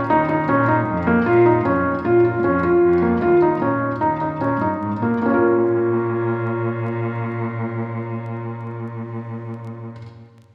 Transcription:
0.10 cello D#2, felt piano D#4
0.29 felt piano D#4
0.48 cello A#2, felt piano C#4
0.68 felt piano D#4
0.87 cello F2
1.07 felt piano A#3
1.26 cello A#2, felt piano F4
1.46 felt piano D#4
1.65 cello F2, felt piano C#4
2.04 cello A#2, felt piano F4
2.25 felt piano F4
2.43 cello F2, felt piano C#4
2.63 felt piano F4
2.82 cello F2
3.02 felt piano A#3
3.22 cello D#2, felt piano F4
3.42 felt piano D#4
3.62 cello A#2, felt piano C#4
4.00 cello D#2, felt piano D#4
4.21 felt piano D#4
4.40 cello A#2, felt piano C#4
4.60 cello G2, felt piano D#4
4.81 cello G#2
5.01 cello A#2, felt piano A#3
5.20 cello A#2, felt piano A#3
5.26 felt piano C#4
5.30 felt piano F4
5.34 felt piano A#4

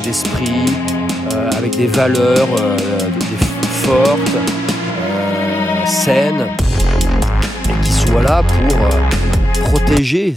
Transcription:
Already playing: string section F2 C3 G#3, ambient pad C4 D#4 G#4 F5, riser
0.04 closed hi-hat
0.25 snare, closed hi-hat
0.46 closed hi-hat
0.67 snare, closed hi-hat
0.88 closed hi-hat
1.09 snare, closed hi-hat
1.31 closed hi-hat
1.52 string section G#2 F3 C4, snare, closed hi-hat
1.73 closed hi-hat
1.94 snare, closed hi-hat
2.15 closed hi-hat
2.36 snare, closed hi-hat
2.57 closed hi-hat
2.78 snare, closed hi-hat
3.00 closed hi-hat
3.21 string section A#2 C#4, ambient pad C#4, snare, closed hi-hat
3.42 snare, closed hi-hat
3.50 ambient pad A#4
3.63 snare, closed hi-hat
3.84 snare, closed hi-hat
4.05 snare, closed hi-hat
4.26 snare, closed hi-hat
4.47 snare, closed hi-hat
4.69 snare, closed hi-hat
4.90 string section G3 D#4
6.59 wobble bass F1, string section F3 C4 G#4, ambient pad C4, kick, closed hi-hat, crash, sub drop
6.80 wobble bass F1, closed hi-hat
6.86 ambient pad G#4
7.01 closed hi-hat
7.22 detuned saw bass G#1, closed hi-hat
7.43 snare, clap, closed hi-hat
7.64 wobble bass G#1, closed hi-hat
7.86 closed hi-hat
8.07 wobble bass G#1, closed hi-hat
8.28 detuned saw bass F2, kick, closed hi-hat
8.49 closed hi-hat
8.60 detuned saw bass F1
8.70 closed hi-hat
8.81 detuned saw bass C2
8.91 closed hi-hat
9.12 wobble bass F1, snare, clap, closed hi-hat
9.33 kick, closed hi-hat
9.55 closed hi-hat
9.66 kick
9.76 closed hi-hat
9.87 wobble bass G1

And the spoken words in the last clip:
d'esprit, euh, avec des valeurs euh, des fortes, saines, et qui soient là pour protéger